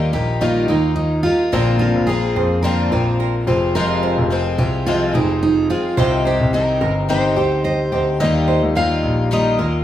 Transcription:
Already playing: twelve-string acoustic guitar G3 A#3 D#4 F4, steel-string acoustic guitar A#4
0.13 grand piano A#1, twelve-string acoustic guitar A#3 D#4 F4, steel-string acoustic guitar G4
0.41 twelve-string acoustic guitar D#3 G3 A#3 D#4 F4, steel-string acoustic guitar F4
0.68 grand piano D#2, twelve-string acoustic guitar A#3 D#4 F4, steel-string acoustic guitar D#4, nylon-string guitar A#4
0.96 steel-string acoustic guitar D#4
1.23 twelve-string acoustic guitar A#3 D#4 F4, steel-string acoustic guitar F4, nylon-string guitar G4
1.52 grand piano A#1, twelve-string acoustic guitar A#2 D3 F3 A#3 C4 F4, nylon-string guitar A#4
1.79 steel-string acoustic guitar F4, nylon-string guitar A#4
1.95 grand piano A#1
2.07 twelve-string acoustic guitar F3 A#3 C4 F4, steel-string acoustic guitar G#4
2.36 grand piano F2, nylon-string guitar C5
2.63 twelve-string acoustic guitar A#2 D3 F3 A#3 C4 F4, steel-string acoustic guitar A#4
2.91 grand piano A#1, twelve-string acoustic guitar F3 A#3 C4 F4, nylon-string guitar D5
3.20 nylon-string guitar A#4
3.47 grand piano F1, twelve-string acoustic guitar F3 G#3 C4 F4, nylon-string guitar C5
3.75 twelve-string acoustic guitar F2 C3 F3 G#3 C4 F4, steel-string acoustic guitar A#4
4.03 nylon-string guitar C5
4.18 grand piano F1
4.30 twelve-string acoustic guitar F3 G#3 C4 F4
4.58 grand piano C2, twelve-string acoustic guitar F3 G#3 C4 F4, steel-string acoustic guitar G4
4.86 twelve-string acoustic guitar F2 C3 F3 G#3 C4 F4, steel-string acoustic guitar F4
5.13 grand piano F1, twelve-string acoustic guitar F3 G#3 C4 F4, steel-string acoustic guitar D#4, nylon-string guitar A#4
5.43 steel-string acoustic guitar D#4
5.70 twelve-string acoustic guitar F3 G#3 C4 F4, steel-string acoustic guitar F4, nylon-string guitar G#4
5.97 grand piano C2, twelve-string acoustic guitar C3 D#3 C4 D#4 G4, nylon-string guitar C5
6.25 steel-string acoustic guitar G4, nylon-string guitar C5
6.41 grand piano C2
6.53 twelve-string acoustic guitar D#3 C4 D#4 G4, steel-string acoustic guitar A#4
6.81 grand piano G1, nylon-string guitar A#4
7.09 twelve-string acoustic guitar C3 D#3 C4 D#4 G4, steel-string acoustic guitar C5
7.36 grand piano D2, twelve-string acoustic guitar C4 D#4 G4, nylon-string guitar C5
7.64 steel-string acoustic guitar C5, nylon-string guitar D#5
7.92 grand piano D2, twelve-string acoustic guitar C4 D#4 G4, nylon-string guitar C5
8.20 grand piano D#2, twelve-string acoustic guitar D#3 G3 A#3 D#4 F4, steel-string acoustic guitar D#5
8.48 nylon-string guitar C5
8.63 grand piano D#2
8.75 twelve-string acoustic guitar G3 A#3 D#4 F4, steel-string acoustic guitar F5
9.03 grand piano A#1
9.31 twelve-string acoustic guitar D#3 G3 A#3 D#4 F4, steel-string acoustic guitar D#5
9.59 grand piano D#2, twelve-string acoustic guitar A#3 D#4 F4, nylon-string guitar A#4

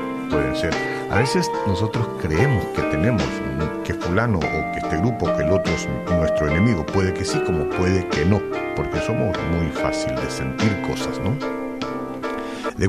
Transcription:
Already playing: fingered electric bass C2, clean electric guitar C4, upright piano E4 A4 A#4 C5
0.30 fingered electric bass C3, clean electric guitar D#4, upright piano G4 A4 A#4 D5, closed hi-hat
0.71 fingered electric bass C3, upright piano E4 A4 A#4 D5, snare, closed hi-hat
0.75 clean electric guitar G4
1.12 upright piano E4 A#4 D5 A5, clean electric guitar A#4, closed hi-hat
1.53 upright piano E4 A#4 C5 A5, closed hi-hat
1.94 fingered electric bass C2, upright piano E4 A#4 D5 A5, kick, closed hi-hat
1.99 clean electric guitar G4
2.33 upright piano E4 A4 A#4 C5, closed hi-hat
2.40 clean electric guitar G4
2.76 upright piano G4 A4 A#4 D5, closed hi-hat
2.82 clean electric guitar D#4
3.18 fingered electric bass G2, upright piano E4 A4 A#4 D5, clean electric guitar E4, snare, closed hi-hat
3.59 upright piano E4 A4 A#4 D5, closed hi-hat
4.00 upright piano E4 A4 A#4 D5, snare, closed hi-hat
4.41 fingered electric bass F2, upright piano D#4 G4 A4 D5, clean electric guitar F5, kick, closed hi-hat
4.82 upright piano D#4 G4 A4 D5, closed hi-hat
5.24 fingered electric bass F3, upright piano D#4 G4 A4 D6, clean electric guitar D#5, closed hi-hat
5.64 fingered electric bass F3, upright piano D#4 G4 A4 C5, snare, closed hi-hat
5.69 clean electric guitar C5
6.05 upright piano D#4 G4 A4 D6, closed hi-hat
6.11 clean electric guitar D#5
6.46 upright piano D#4 G4 A4 D5, closed hi-hat
6.51 clean electric guitar C5
6.87 fingered electric bass F2, upright piano D#4 G4 A4 D5, kick, closed hi-hat
6.93 clean electric guitar G4
7.27 upright piano G3 D#4 A4 D#5, closed hi-hat
7.34 clean electric guitar F#4
7.69 upright piano D#4 G4 A4 C5, closed hi-hat
7.73 clean electric guitar F4
8.10 fingered electric bass C2, upright piano D#4 G4 A4 D5, clean electric guitar G4, snare, closed hi-hat
8.51 upright piano D#4 G4 A4 D#5, closed hi-hat
8.55 clean electric guitar F4
8.92 upright piano D#4 G4 A4 D5, snare, closed hi-hat
8.96 clean electric guitar D#4
9.33 fingered electric bass C2, upright piano E4 A4 A#4 D5, kick, closed hi-hat
9.38 clean electric guitar C4
9.75 clean electric guitar D#4, upright piano G4 A4 A#4 D5, closed hi-hat
10.16 fingered electric bass C3, upright piano E4 A4 A#4 D5, closed hi-hat
10.20 clean electric guitar C4
10.58 fingered electric bass C3, clean electric guitar C4, upright piano E4 A4 A#4 E5, snare, closed hi-hat
10.99 upright piano E4 A4 A#4 D5, closed hi-hat
11.40 upright piano E4 A4 A#4 D5, closed hi-hat
11.82 fingered electric bass C2, upright piano E4 A4 A#4 D5, kick, closed hi-hat
12.22 upright piano E4 A4 A#4 D5, closed hi-hat
12.63 upright piano E4 A4 A#4 D5, closed hi-hat

